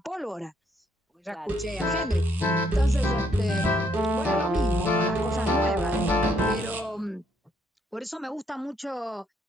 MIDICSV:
0, 0, Header, 1, 5, 480
1, 0, Start_track
1, 0, Key_signature, 0, "minor"
1, 0, Tempo, 305033
1, 2368, Time_signature, 4, 2, 24, 8
1, 14057, End_track
2, 0, Start_track
2, 0, Title_t, "Accordion"
2, 0, Program_c, 0, 21
2, 2845, Note_on_c, 0, 64, 81
2, 2851, Note_on_c, 0, 69, 62
2, 2853, Note_on_c, 0, 72, 79
2, 3183, Note_off_c, 0, 64, 0
2, 3186, Note_off_c, 0, 69, 0
2, 3187, Note_off_c, 0, 72, 0
2, 3796, Note_on_c, 0, 64, 94
2, 3802, Note_on_c, 0, 69, 80
2, 3811, Note_on_c, 0, 72, 93
2, 4139, Note_off_c, 0, 64, 0
2, 4142, Note_off_c, 0, 69, 0
2, 4147, Note_off_c, 0, 72, 0
2, 4763, Note_on_c, 0, 64, 72
2, 4770, Note_on_c, 0, 67, 66
2, 4773, Note_on_c, 0, 72, 76
2, 5102, Note_off_c, 0, 64, 0
2, 5106, Note_off_c, 0, 67, 0
2, 5107, Note_off_c, 0, 72, 0
2, 5490, Note_on_c, 0, 79, 69
2, 5713, Note_off_c, 0, 79, 0
2, 5717, Note_on_c, 0, 64, 94
2, 5724, Note_on_c, 0, 76, 70
2, 5725, Note_on_c, 0, 67, 80
2, 5732, Note_on_c, 0, 72, 98
2, 5941, Note_off_c, 0, 72, 0
2, 5950, Note_off_c, 0, 76, 0
2, 5965, Note_on_c, 0, 72, 66
2, 6059, Note_off_c, 0, 64, 0
2, 6063, Note_off_c, 0, 67, 0
2, 6190, Note_off_c, 0, 72, 0
2, 6675, Note_on_c, 0, 65, 73
2, 6683, Note_on_c, 0, 69, 72
2, 6686, Note_on_c, 0, 74, 78
2, 7017, Note_off_c, 0, 65, 0
2, 7021, Note_off_c, 0, 69, 0
2, 7023, Note_off_c, 0, 74, 0
2, 7637, Note_on_c, 0, 65, 87
2, 7641, Note_on_c, 0, 69, 76
2, 7648, Note_on_c, 0, 74, 108
2, 7978, Note_off_c, 0, 65, 0
2, 7980, Note_off_c, 0, 69, 0
2, 7983, Note_off_c, 0, 74, 0
2, 8599, Note_on_c, 0, 65, 67
2, 8604, Note_on_c, 0, 69, 72
2, 8610, Note_on_c, 0, 74, 87
2, 8938, Note_off_c, 0, 65, 0
2, 8941, Note_off_c, 0, 69, 0
2, 8944, Note_off_c, 0, 74, 0
2, 9562, Note_on_c, 0, 65, 87
2, 9569, Note_on_c, 0, 69, 81
2, 9579, Note_on_c, 0, 74, 99
2, 9899, Note_off_c, 0, 65, 0
2, 9903, Note_off_c, 0, 69, 0
2, 9908, Note_off_c, 0, 74, 0
2, 10038, Note_on_c, 0, 64, 80
2, 10042, Note_on_c, 0, 69, 75
2, 10044, Note_on_c, 0, 72, 91
2, 10265, Note_off_c, 0, 64, 0
2, 10266, Note_off_c, 0, 69, 0
2, 10268, Note_off_c, 0, 72, 0
2, 14057, End_track
3, 0, Start_track
3, 0, Title_t, "Trombone"
3, 0, Program_c, 1, 57
3, 6203, Note_on_c, 1, 57, 106
3, 6651, Note_off_c, 1, 57, 0
3, 6687, Note_on_c, 1, 55, 101
3, 6911, Note_off_c, 1, 55, 0
3, 6926, Note_on_c, 1, 53, 98
3, 7644, Note_on_c, 1, 57, 93
3, 7668, Note_off_c, 1, 53, 0
3, 8595, Note_on_c, 1, 55, 96
3, 8619, Note_off_c, 1, 57, 0
3, 9079, Note_on_c, 1, 53, 83
3, 9103, Note_off_c, 1, 55, 0
3, 9551, Note_on_c, 1, 50, 70
3, 9575, Note_off_c, 1, 53, 0
3, 10038, Note_off_c, 1, 50, 0
3, 10051, Note_on_c, 1, 48, 75
3, 10271, Note_off_c, 1, 48, 0
3, 14057, End_track
4, 0, Start_track
4, 0, Title_t, "Upright bass"
4, 0, Program_c, 2, 32
4, 2348, Note_on_c, 2, 33, 82
4, 3125, Note_off_c, 2, 33, 0
4, 3316, Note_on_c, 2, 40, 84
4, 3801, Note_off_c, 2, 40, 0
4, 3801, Note_on_c, 2, 43, 77
4, 4282, Note_on_c, 2, 36, 86
4, 4306, Note_off_c, 2, 43, 0
4, 5053, Note_off_c, 2, 36, 0
4, 5233, Note_on_c, 2, 43, 91
4, 5624, Note_off_c, 2, 43, 0
4, 5726, Note_on_c, 2, 43, 80
4, 6201, Note_off_c, 2, 43, 0
4, 6201, Note_on_c, 2, 38, 91
4, 6972, Note_off_c, 2, 38, 0
4, 7158, Note_on_c, 2, 33, 93
4, 7545, Note_off_c, 2, 33, 0
4, 7637, Note_on_c, 2, 33, 83
4, 8124, Note_off_c, 2, 33, 0
4, 8124, Note_on_c, 2, 38, 80
4, 8892, Note_off_c, 2, 38, 0
4, 9080, Note_on_c, 2, 33, 89
4, 9466, Note_off_c, 2, 33, 0
4, 9555, Note_on_c, 2, 33, 89
4, 9943, Note_off_c, 2, 33, 0
4, 10039, Note_on_c, 2, 33, 85
4, 10265, Note_off_c, 2, 33, 0
4, 14057, End_track
5, 0, Start_track
5, 0, Title_t, "Drums"
5, 2350, Note_on_c, 9, 56, 93
5, 2354, Note_on_c, 9, 74, 69
5, 2364, Note_on_c, 9, 63, 34
5, 2508, Note_off_c, 9, 56, 0
5, 2511, Note_off_c, 9, 74, 0
5, 2522, Note_off_c, 9, 63, 0
5, 2833, Note_on_c, 9, 63, 82
5, 2839, Note_on_c, 9, 73, 70
5, 2991, Note_off_c, 9, 63, 0
5, 2996, Note_off_c, 9, 73, 0
5, 3071, Note_on_c, 9, 73, 62
5, 3228, Note_off_c, 9, 73, 0
5, 3314, Note_on_c, 9, 56, 83
5, 3316, Note_on_c, 9, 74, 77
5, 3322, Note_on_c, 9, 63, 37
5, 3471, Note_off_c, 9, 56, 0
5, 3474, Note_off_c, 9, 74, 0
5, 3480, Note_off_c, 9, 63, 0
5, 3796, Note_on_c, 9, 73, 70
5, 3800, Note_on_c, 9, 63, 84
5, 3953, Note_off_c, 9, 73, 0
5, 3958, Note_off_c, 9, 63, 0
5, 4040, Note_on_c, 9, 73, 71
5, 4198, Note_off_c, 9, 73, 0
5, 4270, Note_on_c, 9, 74, 71
5, 4282, Note_on_c, 9, 56, 101
5, 4288, Note_on_c, 9, 63, 31
5, 4428, Note_off_c, 9, 74, 0
5, 4439, Note_off_c, 9, 56, 0
5, 4445, Note_off_c, 9, 63, 0
5, 4759, Note_on_c, 9, 73, 66
5, 4770, Note_on_c, 9, 63, 86
5, 4916, Note_off_c, 9, 73, 0
5, 4928, Note_off_c, 9, 63, 0
5, 5007, Note_on_c, 9, 73, 62
5, 5011, Note_on_c, 9, 64, 68
5, 5164, Note_off_c, 9, 73, 0
5, 5168, Note_off_c, 9, 64, 0
5, 5247, Note_on_c, 9, 56, 71
5, 5250, Note_on_c, 9, 63, 31
5, 5257, Note_on_c, 9, 74, 77
5, 5404, Note_off_c, 9, 56, 0
5, 5408, Note_off_c, 9, 63, 0
5, 5414, Note_off_c, 9, 74, 0
5, 5487, Note_on_c, 9, 63, 69
5, 5644, Note_off_c, 9, 63, 0
5, 5727, Note_on_c, 9, 63, 77
5, 5727, Note_on_c, 9, 64, 78
5, 5737, Note_on_c, 9, 73, 61
5, 5884, Note_off_c, 9, 63, 0
5, 5884, Note_off_c, 9, 64, 0
5, 5894, Note_off_c, 9, 73, 0
5, 5961, Note_on_c, 9, 73, 69
5, 6119, Note_off_c, 9, 73, 0
5, 6196, Note_on_c, 9, 56, 103
5, 6203, Note_on_c, 9, 74, 71
5, 6207, Note_on_c, 9, 63, 34
5, 6353, Note_off_c, 9, 56, 0
5, 6360, Note_off_c, 9, 74, 0
5, 6364, Note_off_c, 9, 63, 0
5, 6683, Note_on_c, 9, 73, 61
5, 6691, Note_on_c, 9, 63, 92
5, 6840, Note_off_c, 9, 73, 0
5, 6848, Note_off_c, 9, 63, 0
5, 6911, Note_on_c, 9, 73, 65
5, 7068, Note_off_c, 9, 73, 0
5, 7153, Note_on_c, 9, 56, 81
5, 7155, Note_on_c, 9, 74, 73
5, 7167, Note_on_c, 9, 63, 35
5, 7310, Note_off_c, 9, 56, 0
5, 7313, Note_off_c, 9, 74, 0
5, 7325, Note_off_c, 9, 63, 0
5, 7407, Note_on_c, 9, 63, 71
5, 7564, Note_off_c, 9, 63, 0
5, 7640, Note_on_c, 9, 73, 71
5, 7651, Note_on_c, 9, 63, 87
5, 7798, Note_off_c, 9, 73, 0
5, 7808, Note_off_c, 9, 63, 0
5, 7879, Note_on_c, 9, 73, 73
5, 8037, Note_off_c, 9, 73, 0
5, 8111, Note_on_c, 9, 74, 78
5, 8112, Note_on_c, 9, 56, 94
5, 8112, Note_on_c, 9, 65, 74
5, 8131, Note_on_c, 9, 63, 31
5, 8269, Note_off_c, 9, 56, 0
5, 8269, Note_off_c, 9, 65, 0
5, 8269, Note_off_c, 9, 74, 0
5, 8289, Note_off_c, 9, 63, 0
5, 8363, Note_on_c, 9, 65, 72
5, 8521, Note_off_c, 9, 65, 0
5, 8602, Note_on_c, 9, 65, 78
5, 8605, Note_on_c, 9, 73, 72
5, 8608, Note_on_c, 9, 63, 84
5, 8760, Note_off_c, 9, 65, 0
5, 8762, Note_off_c, 9, 73, 0
5, 8766, Note_off_c, 9, 63, 0
5, 8836, Note_on_c, 9, 73, 62
5, 8994, Note_off_c, 9, 73, 0
5, 9081, Note_on_c, 9, 56, 77
5, 9082, Note_on_c, 9, 74, 81
5, 9091, Note_on_c, 9, 63, 34
5, 9238, Note_off_c, 9, 56, 0
5, 9239, Note_off_c, 9, 74, 0
5, 9248, Note_off_c, 9, 63, 0
5, 9321, Note_on_c, 9, 66, 103
5, 9328, Note_on_c, 9, 63, 77
5, 9478, Note_off_c, 9, 66, 0
5, 9486, Note_off_c, 9, 63, 0
5, 9558, Note_on_c, 9, 66, 83
5, 9568, Note_on_c, 9, 73, 76
5, 9716, Note_off_c, 9, 66, 0
5, 9726, Note_off_c, 9, 73, 0
5, 9799, Note_on_c, 9, 66, 98
5, 9804, Note_on_c, 9, 64, 95
5, 9809, Note_on_c, 9, 73, 74
5, 9956, Note_off_c, 9, 66, 0
5, 9961, Note_off_c, 9, 64, 0
5, 9966, Note_off_c, 9, 73, 0
5, 10044, Note_on_c, 9, 64, 102
5, 10046, Note_on_c, 9, 66, 89
5, 10059, Note_on_c, 9, 74, 100
5, 10202, Note_off_c, 9, 64, 0
5, 10203, Note_off_c, 9, 66, 0
5, 10217, Note_off_c, 9, 74, 0
5, 14057, End_track
0, 0, End_of_file